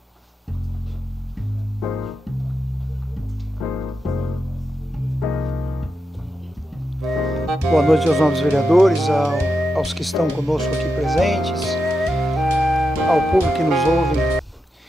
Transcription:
0.48 upright bass F1
1.37 upright bass G#1
1.82 upright piano F3 A#3 D#4 G#4 C5
2.11 muted upright bass stroke
2.27 upright bass C2
3.16 upright bass G#1
3.60 upright piano F3 A#3 D#4 G#4 C5
4.05 upright bass F1, upright piano F3 A#3 D#4 G#4 C5
4.94 upright bass C2
5.22 upright piano F3 A#3 D#4 G#4 D#5
5.83 upright bass F2
6.57 upright bass D#2
6.72 upright bass C2
7.01 tenor saxophone C3, flute D#5
7.16 upright piano F3 A#3 D#4 G#4 C5
7.46 upright bass C3, tenor saxophone D#3, flute G5
7.61 upright bass F2, tenor saxophone C3, flute F5, ride
8.06 tenor saxophone C3, flute D#5, hi-hat pedal, ride
8.35 ride
8.50 upright bass G#2, tenor saxophone C3, flute F5, ride
8.80 ride
8.95 tenor saxophone D#3, flute G5, hi-hat pedal, ride
9.25 tenor saxophone C3, flute D#5, ride
9.40 upright bass F2, ride
9.85 hi-hat pedal, ride
10.13 upright piano G#3 D4 G4 C5 D#5
10.29 upright bass C2, ride
10.58 tenor saxophone C3, flute D#5, snare
10.73 hi-hat pedal, ride
11.03 tenor saxophone D#3, flute G5
11.17 upright bass F2, tenor saxophone C3, upright piano F3 A#3 D#4 G#4 C5, flute F5, ride
11.62 tenor saxophone C3, flute D#5, hi-hat pedal, ride
11.90 ride
12.06 upright bass C2, tenor saxophone C3, flute F5, ride
12.36 tenor saxophone D#3, flute G5
12.51 hi-hat pedal, ride
12.95 upright bass F2, tenor saxophone D#3, upright piano F3 A#3 D#4 G#4 C5, flute G5, ride
13.40 upright bass E2, tenor saxophone C3, flute F5, hi-hat pedal, ride
13.70 tenor saxophone F3, flute G#5
13.85 upright bass C2, ride
14.14 tenor saxophone C3, flute D#5, kick, ride
14.30 hi-hat pedal

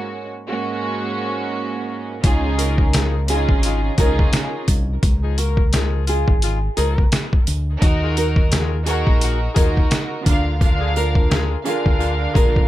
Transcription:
Already playing: string section G#2 G#3 A#3 C#4 F#4
0.48 string section G#2 G#3 A#3 C#4 F#4
2.22 fingered electric bass C#2, string section C#3 C#4 D#4 F4 G#4, kick, closed hi-hat, sleigh bells
2.46 saxophone section F3 D#4 G#4
2.58 saxophone section A#3 F#4 A#4, nylon-string guitar A#4, closed hi-hat, sleigh bells
2.78 kick
2.93 saxophone section F3 D#4 G#4, snare, closed hi-hat, sleigh bells
3.28 string section C#3 C#4 D#4 F4 G#4, saxophone section C#3 G#3 F4, nylon-string guitar G#4, closed hi-hat, sleigh bells
3.49 fingered electric bass G#1, kick
3.63 saxophone section C#3 G#3 F4, closed hi-hat, sleigh bells
3.96 fingered electric bass C#2, string section C#3 C#4 D#4 F4 G#4, saxophone section F3 D#4 G#4, nylon-string guitar A#4, kick, closed hi-hat, sleigh bells
4.19 kick
4.33 snare, closed hi-hat, sleigh bells
4.68 fingered electric bass C2, kick, closed hi-hat, sleigh bells
5.03 fingered electric bass C#2, kick, closed hi-hat, sleigh bells
5.23 saxophone section F3 D#4 G#4
5.38 saxophone section A#3 F#4 A#4, nylon-string guitar A#4, closed hi-hat, sleigh bells
5.57 kick
5.73 saxophone section F3 D#4 G#4, snare, closed hi-hat, sleigh bells
6.07 saxophone section C#3 G#3 F4, nylon-string guitar G#4, closed hi-hat, sleigh bells
6.28 fingered electric bass G#1, kick
6.42 saxophone section C#3 G#3 F4, closed hi-hat, sleigh bells
6.77 fingered electric bass C#2, saxophone section F3 D#4 G#4, nylon-string guitar A#4, closed hi-hat, sleigh bells
6.98 kick
7.12 snare, closed hi-hat, sleigh bells
7.33 kick
7.47 fingered electric bass D2, closed hi-hat, sleigh bells
7.80 fingered electric bass D#2, string section D#4 F#4 A#4, kick, closed hi-hat, sleigh bells
8.03 saxophone section G#3 F4 G#4
8.16 saxophone section F#3 D#4 A#4, nylon-string guitar A#4, closed hi-hat, sleigh bells
8.36 kick
8.51 saxophone section G#3 F4 G#4, snare, closed hi-hat, sleigh bells
8.86 saxophone section D#3 A#3 F#4, string section D#4 F#4 A#4, nylon-string guitar G#4, closed hi-hat, sleigh bells
9.07 fingered electric bass A#1, kick
9.21 saxophone section D#3 A#3 F#4, closed hi-hat, sleigh bells
9.55 fingered electric bass D#2, saxophone section G#3 F4 G#4, string section D#4 F#4 A#4, nylon-string guitar A#4, kick, closed hi-hat, sleigh bells
9.77 kick
9.91 snare, closed hi-hat, sleigh bells
10.25 fingered electric bass D2, string section D3 D4 F4 A#4 F5, kick, closed hi-hat, sleigh bells
10.60 string section D3 D4 F4 A#4 F5, kick, sleigh bells
10.80 saxophone section G#3 F4 G#4
10.96 saxophone section F3 D4 A#4, nylon-string guitar A#4, sleigh bells
11.15 kick
11.30 saxophone section G#3 F4 G#4, snare, sleigh bells
11.64 string section D3 D4 F4 A#4 F5, saxophone section D3 A#3 F4, nylon-string guitar G#4, sleigh bells
11.86 fingered electric bass D2, kick
11.99 saxophone section D3 A#3 F4, sleigh bells
12.34 fingered electric bass A#1, saxophone section G#3 F4 G#4, nylon-string guitar A#4, kick, sleigh bells
12.56 kick

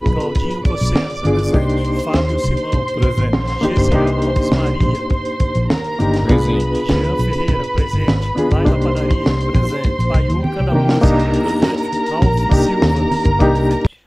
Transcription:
Already playing: reed electric piano B3 D4 F4 G#4, violin section B4 B5
0.06 fingered electric bass B1, kick, closed hi-hat, low conga
0.20 closed hi-hat
0.35 kick, closed hi-hat, muted conga
0.51 closed hi-hat
0.65 violin section D5 D6, muted fingered electric bass stroke, kick, closed hi-hat, muted conga
0.80 fingered electric bass B1, closed hi-hat
0.95 snare, high conga
1.10 closed hi-hat
1.22 fingered electric bass G1, reed electric piano B3 D4 F4, closed hi-hat, high conga
1.27 reed electric piano G#4
1.39 closed hi-hat
1.53 fingered electric bass C2, reed electric piano A#3 D4 D#4 G4, violin section C5 C6, kick, closed hi-hat, muted conga
1.69 closed hi-hat
1.85 closed hi-hat
1.99 closed hi-hat
2.14 fingered electric bass D#2, snare, high conga
2.29 closed hi-hat
2.44 fingered electric bass C2, closed hi-hat
2.57 closed hi-hat
2.72 kick, closed hi-hat, muted conga, low conga
2.88 closed hi-hat
3.02 muted fingered electric bass stroke, kick, closed hi-hat, muted conga
3.17 fingered electric bass G#1, closed hi-hat
3.33 fingered electric bass A#1, snare, high conga
3.47 snare, closed hi-hat
3.61 reed electric piano A#3 D4 D#4 G4, closed hi-hat, high conga
3.76 fingered electric bass G1, kick, snare, closed hi-hat
3.91 fingered electric bass C2, reed electric piano A#3 D4 D#4 G4, kick, closed hi-hat, muted conga
4.07 closed hi-hat
4.22 closed hi-hat
4.36 kick, closed hi-hat
4.52 fingered electric bass C2, snare, high conga
4.66 closed hi-hat
4.81 fingered electric bass A#1, kick, closed hi-hat, muted conga, low conga
4.95 closed hi-hat
5.10 kick, closed hi-hat, muted conga
5.25 closed hi-hat
5.40 muted fingered electric bass stroke, kick, closed hi-hat, muted conga
5.55 fingered electric bass A#1, closed hi-hat
5.70 violin section A#4 A#5, snare, high conga
5.84 closed hi-hat
5.98 fingered electric bass G1, reed electric piano A#3 D4 D#4 G4, closed hi-hat, high conga
6.13 snare, closed hi-hat
6.28 fingered electric bass C2, reed electric piano B3 D4 F4 G#4, violin section B4 B5, kick, closed hi-hat, muted conga
6.45 closed hi-hat
6.60 closed hi-hat
6.75 closed hi-hat
6.89 fingered electric bass D2, snare, high conga
7.04 closed hi-hat
7.19 fingered electric bass B1, closed hi-hat
7.33 closed hi-hat
7.48 kick, closed hi-hat, muted conga, low conga
7.64 closed hi-hat
7.78 muted fingered electric bass stroke, kick, closed hi-hat, muted conga
7.93 fingered electric bass G1, closed hi-hat
8.08 fingered electric bass G#1, snare, high conga
8.22 closed hi-hat
8.35 reed electric piano B3 D4 F4 G#4, closed hi-hat, high conga
8.51 fingered electric bass G1, kick, closed hi-hat
8.65 fingered electric bass C2, reed electric piano A#3 D4 D#4 G4, violin section C5 C6, kick, closed hi-hat, muted conga
8.82 closed hi-hat
8.96 closed hi-hat
9.10 kick, closed hi-hat
9.26 fingered electric bass C2, snare, high conga
9.41 closed hi-hat
9.55 fingered electric bass A#1, kick, closed hi-hat, muted conga, low conga
9.69 closed hi-hat
9.84 kick, closed hi-hat, muted conga
9.99 fingered electric bass A#1, closed hi-hat
10.14 fingered electric bass C2, kick, closed hi-hat, muted conga
10.29 fingered electric bass D#2, closed hi-hat
10.44 violin section G4 G5, high conga
10.60 fingered electric bass C2
10.72 fingered electric bass C3, reed electric piano A#3 D4 D#4 A#4, high conga
10.89 snare
11.01 fingered electric bass C2, reed electric piano A#3 D4 D#4 G4, violin section A#4 A#5, kick, crash, muted conga
11.19 closed hi-hat
11.34 closed hi-hat
11.48 closed hi-hat
11.62 snare, high conga
11.78 closed hi-hat
11.92 closed hi-hat, muted conga
12.06 closed hi-hat
12.22 fingered electric bass A#1, kick, closed hi-hat, muted conga, low conga
12.37 closed hi-hat
12.50 fingered electric bass C2, reed electric piano A#3 D4 D#4 G4, kick, closed hi-hat, muted conga
12.67 closed hi-hat
12.82 fingered electric bass D#2, snare, high conga
12.96 closed hi-hat
13.11 open hi-hat, high conga
13.25 fingered electric bass G1, kick, closed hi-hat
13.39 fingered electric bass C2, reed electric piano A#3 D4 D#4 G4, kick, closed hi-hat, muted conga
13.55 closed hi-hat
13.71 closed hi-hat

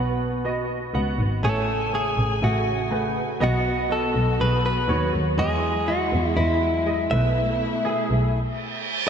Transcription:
Already playing: double bass B1, grand piano B2 B3 F#4 D#5 F#5, clean electric guitar B4
0.44 grand piano B3 F#4 D#5
0.94 double bass C#2, grand piano B3 F#4 F#5
1.18 double bass G#1
1.43 double bass A1, grand piano A2 A3 C#5 G#5, string section C#3 A3 G#5, clean electric guitar A4
1.93 grand piano A3 G#4 C#5, clean electric guitar G#4
2.17 double bass A1
2.42 double bass A1, grand piano A3 G#4 E5, clean electric guitar F#4
2.91 grand piano A3 G#4 B4
3.40 double bass B1, grand piano B2 B3 F#4 D#5, string section F#3 B3 F#4, clean electric guitar F#4
3.89 grand piano B3 F#4 D#5, clean electric guitar A4
4.14 double bass B1
4.40 double bass B1, grand piano B3 F#4 G#4, clean electric guitar B4
4.66 clean electric guitar B4
4.88 double bass D#2, grand piano B3 F#4 C#5
5.13 double bass D#2
5.37 double bass E2, grand piano E3 G#3 E4 D#5, string section G#3 E4, clean electric guitar G#4
5.88 grand piano G#3 E4 D#5, clean electric guitar F#4
6.12 double bass E2
6.37 double bass E2, grand piano G#3 E4 D#5, clean electric guitar E4
6.86 grand piano G#3 E4 D#5
7.09 double bass B1, string section B2 A3 E4, grand piano B2 A3 E4 B4, clean electric guitar E5
7.84 grand piano A3 E4 G#4
8.09 double bass B1
8.34 reverse cymbal

